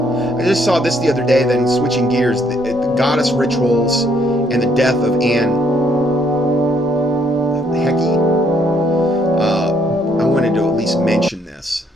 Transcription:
Already playing: B2 A#3 D4 E4
0.33 E4
0.74 C#4
1.14 B3 F#4
1.78 G4
2.64 C#5
2.84 C#3 A#3
3.46 B4
3.67 A#3 A#4
4.06 G4
4.47 D3 B3 F#4
5.27 D4
5.66 C#4
6.05 B3
6.45 D4
7.63 E3 B3 G4
8.04 G3 A4
8.44 E3 C#4 B4
8.84 G3 B3
9.24 E3 C#5
9.62 G3 D5
10.02 E3 A3 E4
10.43 G3
10.83 F3 G#3 B3 C#5
11.24 B3

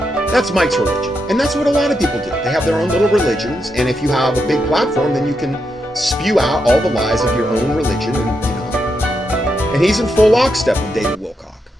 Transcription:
Already playing: D3 A3 D4 F#4
0.00 A4 B4 D5 E5 F#5, bombo rim, bombo low
0.13 G4 D5 F#5
0.28 G2 G4 B4 D5 G5 B5, bombo low, shaker
0.56 G4 B4 D5 G5 B5, bombo low, shaker
0.72 G4 B4 D5 B5
0.85 B3 D4 G4 B4 D5 G5 B5, bombo low, shaker
1.15 B4 D5 G5 B5, bombo rim, bombo low, shaker
1.29 B4 D5 B5
1.44 B2 B4 D5 F#5, bombo low, shaker
1.73 B4 D5 E5 F#5, bombo low, shaker
1.88 D5 F#5
2.01 B3 D4 F#4 B4 D5 F#5, bombo low, shaker
2.31 B4 D5 E5 F#5, bombo rim, bombo low
2.46 C#5 D5 F#5
2.60 A2 E4 A4 C#5 E5 A5, bombo low, shaker
2.89 E4 A4 B4 E5 A5, bombo low, shaker
3.04 E4 A4 B4 E5 A5
3.18 A3 C#4 E4 A4 C#5 E5 F#5 A5, bombo low, shaker
3.48 E4 A4 E5 A5, bombo rim, bombo low
3.63 E4 A4 A5
3.77 D3 D4 F#4 A4 D5 F#5, bombo low, shaker
4.06 E4 A4 D5 F#5, bombo low, shaker
4.21 F#4 B4 D5 F#5
4.35 A3 D4 F#4 A4 D5 F#5, bombo low, shaker
4.50 E4 A4
4.64 A4 D5 F#5, bombo rim, bombo low
4.80 E4 A4 D5 F#5
4.95 B2 F#4 B4 D5 F#5
5.23 B4 D5 F#5
5.38 D5 F#5
5.52 B3 D4 F#4 B4 D5 F#5
5.82 B4 D5 F#5
5.95 D5 F#5
6.10 D3 A4 D5 F#5, bombo low, shaker
6.39 A3 D4 F#4 A4 D5 F#5, bombo low, shaker
6.54 D5 F#5, bombo low
6.68 A2 A4 D5 F#5, bombo low, shaker
6.96 A3 D4 F#4 A4 B4 D5 E5 F#5, bombo rim, bombo low, shaker
7.10 A4 D5 F#5, bombo low
7.19 G4 B4
7.23 A4 D5 F#5, bombo low, shaker
7.28 A2
7.54 A3 A4 D5 F#5, bombo low, shaker
7.58 D4 F#4
7.69 D5 F#5, bombo low
7.83 A2 A4 D5 F#5, bombo low, shaker
8.12 A3 D4 F#4 A4 D5 F#5, bombo rim, bombo low, shaker
8.27 D5 F#5, bombo low
8.42 B2 B4 D5 F#5, bombo low, shaker
8.72 B3 D4 F#4 A4 B4 D5 F#5, bombo low, shaker
8.86 D5 F#5, bombo low
9.00 F#2 B4 D5 F#5, bombo low, shaker
9.29 B3 D4 F#4 B4 D5 F#5, bombo rim, bombo low, shaker
9.33 E5
9.44 G4 D5 F#5, bombo low
9.58 E3 E4 G4 E5 G5 B5, bombo low, shaker
9.87 B3 E4 G4 E5 G5 B5, bombo low, shaker
10.02 E4 E5 B5, bombo low
10.16 B2 E4 G4 E5 G5 B5, bombo low, shaker
10.45 B3 E4 G4 E5 G5 B5, bombo rim, bombo low, shaker
10.60 E4 E5 B5, bombo low
10.75 D3 A4 D5 F#5, bombo low, shaker
11.03 A3 D4 F#4 A4 D5 F#5, bombo low, shaker

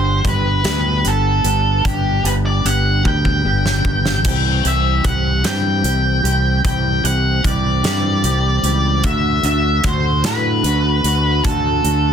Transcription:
Already playing: G1 G3 D4 G4 C5
0.24 G1 G3 B3 D4 G4 B4, kick, closed hi-hat
0.64 D2 G3 B3 D4 G4, snare, closed hi-hat
1.04 G1 G3 B3 D4 G4 A4, closed hi-hat
1.44 G1 G3 B3 D4 G4, closed hi-hat
1.85 G1 G3 B3 D4 G4, kick, closed hi-hat
2.24 G1 G3 B3 D4 G4 B4, closed hi-hat
2.45 D5
2.65 G1 G3 B3 D4 G4 F#5, closed hi-hat
3.04 D2 G3 B3 D4 G4 G5, kick
3.25 kick
3.44 G1 G3 B3 D4 G4
3.66 snare
3.84 G3 B3 D4 G4, kick
4.06 snare
4.25 C2 E3 G3 C4 G4 G5, kick, closed hi-hat, crash
4.64 C2 E3 G3 C4 G4 E5, closed hi-hat
5.04 C2 E3 G3 C4 G4 F#5, kick, closed hi-hat
5.44 G2 E3 G3 C4 G4 G5, snare, closed hi-hat
5.84 C2 E3 G3 C4 G4, closed hi-hat
6.24 C2 E3 G3 C4 G4, closed hi-hat
6.64 C2 E3 G3 C4 G4 G5, kick, closed hi-hat
7.04 C2 E3 G3 C4 G4 F#5, closed hi-hat
7.44 C2 E3 G3 C4 G4 D5, kick, closed hi-hat
7.84 G2 E3 G3 C4 G4, snare, closed hi-hat
8.24 C2 E3 G3 C4 G4, closed hi-hat
8.63 C#2 E3 G3 C4 G4, closed hi-hat
9.04 D2 D3 A3 D4 F#4 E5, kick, closed hi-hat
9.43 D2 D3 A3 D4 F#4 E5, closed hi-hat
9.84 D2 D3 A3 D4 F#4 C5, kick, closed hi-hat
10.24 A2 D3 A3 D4 F#4 B4, snare, closed hi-hat
10.64 D2 D3 A3 D4 F#4, closed hi-hat
11.04 D2 D3 A3 D4 F#4, closed hi-hat
11.44 D2 D3 A3 D4 F#4 A4, kick, closed hi-hat
11.84 D2 D3 A3 D4 F#4, closed hi-hat

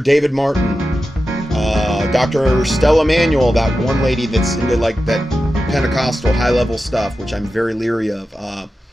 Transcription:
0.55 D#2 F#3 A#3 C#4 F4, kick, closed hi-hat, low conga, shekere
0.79 D#2 D#3 F#3 A#3 C#4 F4, snare, closed hi-hat, high conga, shekere
0.92 C#3, muted clean electric guitar stroke, kick, snare, closed hi-hat
1.02 muted clean electric guitar stroke, closed hi-hat, shekere
1.16 D#3, muted clean electric guitar stroke, kick
1.26 D#3 F#3 A#3 C#4 F4, open hi-hat, high conga, low conga, shekere
1.40 muted clean electric guitar stroke, snare, closed hi-hat
1.50 C#2 D#3 F#3 C#4 F4, closed hi-hat, shekere
1.63 D#2, muted clean electric guitar stroke, kick
1.74 C#3 F#3 A#3 C#4 F4, kick, snare, closed hi-hat, high conga, shekere
1.87 D#3 F#3 C#4 F4, muted clean electric guitar stroke, snare, closed hi-hat
1.99 C#2 F#3 A#3 C#4 F4, closed hi-hat, shekere
2.12 D#3, snare
2.22 C#3 D#3, muted clean electric guitar stroke, closed hi-hat, high conga, low conga, shekere
2.35 muted clean electric guitar stroke, closed hi-hat
2.45 A#1 F#3 G#3 B3 D4 F#4 G#4, kick, closed hi-hat, shekere
2.60 snare
2.69 A#1 D#3 F#3 B3 D4 G#4, closed hi-hat, high conga, shekere
2.82 muted clean electric guitar stroke, kick, snare, closed hi-hat, high conga
2.92 muted clean electric guitar stroke, closed hi-hat, shekere
3.06 D#3, muted clean electric guitar stroke, kick
3.16 D2 D3 F#3 D4 G#4, open hi-hat, high conga, low conga, shekere
3.30 muted clean electric guitar stroke, kick, snare, closed hi-hat
3.40 A#1 D3 G#3 B3 D4 F#4, closed hi-hat, shekere
3.54 A#2, muted clean electric guitar stroke, kick
3.64 B2 F#3 B3 D4 G#4, kick, snare, closed hi-hat, high conga, shekere
3.77 A#2 D3 G#3 B3 D4 G#4, muted clean electric guitar stroke, snare
3.87 A#1 F#3 B3 D4 G#4, closed hi-hat, shekere
4.01 D3
4.12 B2, muted clean electric guitar stroke, open hi-hat, high conga, low conga, shekere
4.26 muted clean electric guitar stroke, muted fingered electric bass stroke, snare, closed hi-hat
4.35 D#2 F#3 A#3 C#4 F4, kick, closed hi-hat, low conga, shekere
4.51 snare
4.59 D#2 D#3 F#3 A#3 C#4 F4, closed hi-hat, high conga, shekere
4.73 muted clean electric guitar stroke, kick, snare, closed hi-hat
4.83 muted clean electric guitar stroke, closed hi-hat, shekere
4.97 D#3, muted clean electric guitar stroke, kick
5.06 D#3 F#3 A#3 C#4 F4, open hi-hat, high conga, low conga, shekere
5.20 muted clean electric guitar stroke, closed hi-hat
5.30 C#2 D#3 F#3 C#4 G#4, snare, closed hi-hat, high conga, shekere
5.44 D#2, muted clean electric guitar stroke, kick
5.54 C#3 F#3 A#3 C#4 F4, kick, snare, closed hi-hat, high conga, shekere
5.68 D#3 F#3 C#4 F4, muted clean electric guitar stroke, snare, closed hi-hat
5.78 C#2 F#3 A#3 C#4 F4, closed hi-hat, shekere
5.92 D#3, snare
6.01 C#3 D#3, muted clean electric guitar stroke, closed hi-hat, high conga, low conga, shekere
6.14 muted clean electric guitar stroke, closed hi-hat
6.25 A#1 F#3 G#3 B3 D4 F#4 G#4, kick, closed hi-hat, low conga, shekere
6.48 A#1 D#3 F#3 B3 D4 G#4, closed hi-hat, high conga, shekere
6.61 D3, muted clean electric guitar stroke, kick, closed hi-hat
6.72 muted clean electric guitar stroke, closed hi-hat, shekere
6.85 D#3, muted clean electric guitar stroke, kick
6.96 D2 B3 D4 G#4, open hi-hat, high conga, low conga, shekere
7.09 muted clean electric guitar stroke, kick, closed hi-hat
7.19 A#1 D3 G#3 B3 D4 F4, closed hi-hat, shekere
7.33 A#2, muted clean electric guitar stroke, kick
7.43 B2 F#3 B3 D4 G#4, kick, snare, closed hi-hat, high conga, low conga, shekere
7.57 A#2 D3 G#3 B3 D4 F#4, muted clean electric guitar stroke, snare
7.67 A#1 F#3 B3 D4 G#4 F#5, closed hi-hat, high conga, shekere
7.81 D3
7.90 B2 D5, muted clean electric guitar stroke, open hi-hat, low conga, shekere
8.04 muted clean electric guitar stroke, closed hi-hat, low conga

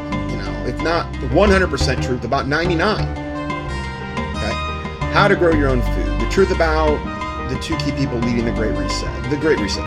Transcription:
Already playing: D3 D4 D5
0.11 G1, high conga, low timbale, low agogo
0.28 F3 F4 G4, high conga, low agogo
0.45 D3 D4 D5, high conga, low agogo
0.62 high conga
0.79 F3 F4 G4, high conga, low timbale, low agogo
0.95 C2
1.13 D#3 D#4 D#5, high conga, low agogo
1.30 G3 G4 A#4, high conga
1.46 D#2, high conga, low timbale, low agogo
1.64 D#3 D#4 D#5
1.80 D#2 C4 D#4 G4, low conga, high timbale
1.97 D#2 C4 D#4 G4, low conga, high timbale
2.64 D2 D4 F#4 A4, low conga, high timbale
2.98 D2 D4 F#4 A4, low conga, high timbale
3.15 D3 D4 D5, high conga, low agogo
3.33 C5 C6, high conga
3.49 F3 F4 G4, high conga, low timbale, low agogo
3.66 C2 A#4 A#5
3.83 G3 G4 A#4, high conga, low agogo
4.00 G3 G4 A#4 A#5, high conga
4.16 D#2, high conga, low timbale, low agogo
4.34 D#3 D#4 D#5 D#6, high conga
4.51 high conga, low agogo
4.67 G3 G4 A#4, high conga
4.84 high conga, low timbale, low agogo
5.01 D2 D3 D4 D5, low conga, low agogo
5.18 high conga, low conga, low agogo
5.35 F#3 F#4 A4, high conga
5.51 G1, high conga, low timbale, low agogo
5.69 D3 D4 D5, high conga, low agogo
5.85 D3 D4 D5, high conga, low agogo
6.03 C5 C6, high conga
6.19 F3 F4 G4, high conga, low timbale, low agogo
6.36 C2 A#4 A#5
6.53 G3 G4 A#4, high conga, low agogo
6.70 G3 G4 A#4 A#5, high conga
6.87 D#2, high conga, low timbale, low agogo
7.04 D#3 D#4 D#5 D#6, high conga
7.21 high conga, low agogo
7.37 G3 G4 A#4, high conga
7.54 high conga, low timbale, low agogo
7.71 D2 D3 D4 D5, low conga, low agogo
7.88 high conga, low conga, low agogo
8.05 F#3 F#4 A4, high conga
8.22 G1, high conga, low timbale, low agogo
8.39 D3 D4 D5, low agogo
8.55 D3 D4 D5, high conga, low agogo
8.72 C5 C6, high conga
8.89 F3 F4 G4, high conga, low timbale, low agogo
9.06 C2 A#4 A#5
9.23 G3 G4 A#4, high conga, low agogo
9.40 G3 G4 A#4 A#5, high conga
9.56 D#2, high conga, low timbale, low agogo
9.73 D#3 D#4 D#5 D#6, high conga

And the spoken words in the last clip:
you know, if not 100% truth, about 99. Okay, how to grow your own food, the truth about the two key people leading the Great Reset, the Great Reset.